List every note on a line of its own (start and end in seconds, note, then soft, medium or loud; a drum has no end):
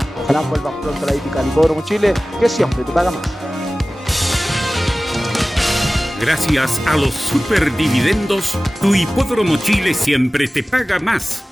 0.00 1.20 F#3 medium
0.00 1.20 C#4 medium
0.00 1.21 D#4 medium
0.00 0.09 D#4 medium
0.00 1.21 A#4 medium
0.00 1.21 F5 medium
0.00 10.05 D#6 medium
0.00 kick loud
0.00 clap loud
0.00 closed hi-hat medium
0.16 0.25 D#1 loud
0.16 0.22 A#4 medium
0.28 0.39 D#4 loud
0.28 open hi-hat loud
0.43 0.52 C3 loud
0.43 closed hi-hat medium
0.55 0.66 F#4 medium
0.55 kick loud
0.55 closed hi-hat medium
0.70 0.79 F4 medium
0.82 0.94 D#1 medium
0.82 open hi-hat loud
0.96 cross-stick medium
0.96 closed hi-hat medium
1.09 1.31 A#1 loud
1.09 1.17 D#4 medium
1.09 kick loud
1.09 clap loud
1.09 closed hi-hat medium
1.24 1.60 F#3 loud
1.24 1.60 C#4 medium
1.24 1.33 D#4 medium
1.24 1.60 D#4 medium
1.24 1.61 C#5 loud
1.24 1.60 F5 medium
1.36 1.58 C#2 medium
1.36 1.47 D#4 loud
1.36 open hi-hat loud
1.51 1.60 C#4 loud
1.51 closed hi-hat medium
1.63 1.75 D#2 loud
1.63 1.76 F#3 medium
1.63 1.76 C#4 medium
1.63 1.74 D#4 medium
1.63 1.76 D#4 medium
1.63 1.77 F4 medium
1.63 1.77 A#4 medium
1.63 kick loud
1.63 closed hi-hat medium
1.78 1.87 F4 medium
1.78 closed hi-hat medium
1.90 cross-stick medium
1.90 open hi-hat loud
2.04 2.15 A#1 loud
2.04 3.36 F#3 medium
2.04 3.37 C#4 medium
2.04 3.37 D#4 medium
2.04 3.37 A#4 medium
2.04 3.37 F5 medium
2.04 closed hi-hat medium
2.16 2.25 D#4 medium
2.16 kick loud
2.16 clap loud
2.16 closed hi-hat loud
2.32 2.42 D#1 loud
2.32 2.38 A#4 medium
2.32 closed hi-hat medium
2.44 2.56 D#4 loud
2.44 open hi-hat loud
2.59 2.69 C3 loud
2.59 cross-stick medium
2.59 closed hi-hat medium
2.71 3.08 A#1 medium
2.71 2.83 F#4 medium
2.71 kick loud
2.71 closed hi-hat loud
2.86 2.95 F4 medium
2.86 closed hi-hat medium
2.98 clap soft
2.98 open hi-hat loud
3.13 cross-stick medium
3.13 closed hi-hat medium
3.25 3.33 D#4 medium
3.25 kick loud
3.25 clap loud
3.25 closed hi-hat medium
3.40 3.76 F#3 loud
3.40 3.77 C#4 medium
3.40 3.49 D#4 medium
3.40 3.77 D#4 medium
3.40 3.77 C#5 loud
3.40 3.77 F5 medium
3.40 closed hi-hat soft
3.53 3.64 D#4 loud
3.53 open hi-hat loud
3.67 3.77 C#4 loud
3.67 closed hi-hat medium
3.79 3.91 A#1 loud
3.79 3.92 G#3 medium
3.79 3.91 A#3 medium
3.79 3.93 C5 medium
3.79 10.05 G#5 medium
3.79 10.05 C6 medium
3.79 kick loud
3.79 closed hi-hat medium
3.95 4.04 C4 medium
4.06 cross-stick medium
4.06 clap soft
4.06 open hi-hat loud
4.21 4.31 F2 loud
4.21 5.53 G#3 medium
4.21 5.53 D#4 medium
4.21 5.53 F4 medium
4.21 5.54 C5 medium
4.21 closed hi-hat medium
4.33 4.41 A#3 medium
4.33 kick loud
4.33 clap loud
4.33 closed hi-hat medium
4.48 4.58 A#2 loud
4.48 4.55 F4 medium
4.48 high conga medium
4.60 4.72 A#3 loud
4.60 open hi-hat loud
4.60 low conga medium
4.75 4.85 F2 loud
4.75 closed hi-hat medium
4.87 4.99 C#4 medium
4.87 kick loud
4.87 closed hi-hat medium
5.02 5.12 C4 medium
5.14 5.26 A#2 medium
5.14 open hi-hat loud
5.14 high conga medium
5.29 cross-stick medium
5.29 closed hi-hat medium
5.41 5.63 F2 loud
5.41 5.49 A#3 medium
5.41 kick loud
5.41 clap loud
5.41 closed hi-hat loud
5.56 5.93 G#3 loud
5.56 5.66 A#3 medium
5.56 5.93 D#4 medium
5.56 5.93 F4 medium
5.56 5.93 D#5 loud
5.68 5.90 G#2 medium
5.68 5.80 A#3 loud
5.68 open hi-hat loud
5.83 5.93 G#3 loud
5.83 closed hi-hat medium
5.83 high conga loud
5.83 low conga medium
5.95 6.07 A#1 loud
5.95 6.09 G#3 medium
5.95 6.07 A#3 medium
5.95 6.09 C#4 medium
5.95 6.09 D#4 medium
5.95 6.09 F4 medium
5.95 6.09 C5 medium
5.95 kick loud
5.95 closed hi-hat medium
6.11 6.20 C4 medium
6.22 cross-stick medium
6.22 open hi-hat loud
6.37 6.47 F2 loud
6.37 7.69 G#3 medium
6.37 7.69 D#4 medium
6.37 7.70 F4 medium
6.37 7.70 C5 medium
6.37 closed hi-hat medium
6.49 6.57 A#3 medium
6.49 kick loud
6.49 clap loud
6.49 closed hi-hat medium
6.64 6.74 A#2 loud
6.64 6.71 F4 medium
6.64 high conga medium
6.77 6.88 A#3 loud
6.77 open hi-hat loud
6.77 low conga medium
6.92 7.01 F2 loud
6.92 closed hi-hat medium
7.03 7.15 C#4 medium
7.03 kick loud
7.03 closed hi-hat medium
7.19 7.28 C4 medium
7.30 7.42 A#2 medium
7.30 clap soft
7.30 open hi-hat loud
7.30 high conga medium
7.45 7.55 F2 soft
7.45 cross-stick medium
7.45 closed hi-hat medium
7.57 7.79 F2 loud
7.57 7.65 A#3 medium
7.57 kick loud
7.57 clap loud
7.57 closed hi-hat medium
7.72 8.09 G#3 loud
7.72 7.82 A#3 medium
7.72 8.09 D#4 medium
7.72 8.09 F4 medium
7.72 8.09 D#5 loud
7.84 8.06 G#2 medium
7.84 7.96 A#3 loud
7.84 open hi-hat loud
8.00 8.09 G#3 loud
8.00 closed hi-hat medium
8.00 high conga loud
8.12 8.24 A#1 loud
8.12 8.25 G#3 medium
8.12 8.23 A#3 medium
8.12 8.25 C#4 medium
8.12 8.25 D#4 medium
8.12 8.25 F4 medium
8.12 8.25 C5 medium
8.12 kick loud
8.12 closed hi-hat medium
8.27 8.36 C4 medium
8.39 cross-stick medium
8.39 clap soft
8.39 open hi-hat loud
8.53 8.63 F2 loud
8.53 9.85 G#3 medium
8.53 9.85 D#4 medium
8.53 9.86 F4 medium
8.53 9.86 C5 medium
8.53 closed hi-hat medium
8.66 8.74 A#3 medium
8.66 kick loud
8.66 clap loud
8.66 closed hi-hat loud
8.81 8.90 A#2 loud
8.81 8.87 F4 medium
8.81 high conga medium
8.93 9.04 A#3 loud
8.93 open hi-hat loud
8.93 low conga medium
9.08 9.17 F2 loud
9.08 closed hi-hat medium
9.20 9.31 C#4 medium
9.20 kick loud
9.20 closed hi-hat medium
9.35 9.44 C4 medium
9.46 9.58 A#2 medium
9.46 open hi-hat loud
9.46 high conga medium
9.62 cross-stick medium
9.62 closed hi-hat medium
9.74 9.95 F2 loud
9.74 9.82 A#3 medium
9.74 kick loud
9.74 clap loud
9.74 closed hi-hat medium
9.89 10.05 G#3 loud
9.89 9.98 A#3 medium
9.89 10.05 D#4 medium
9.89 10.05 F4 medium
9.89 10.05 D#5 loud
10.01 10.05 G#2 medium
10.01 10.05 A#3 loud
10.01 open hi-hat loud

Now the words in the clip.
ojalá vuelvan pronto la hípica al Hipódromo Chile, que siempre te paga más. Gracias a los superdividendos, tu hipódromo Chile siempre te paga más.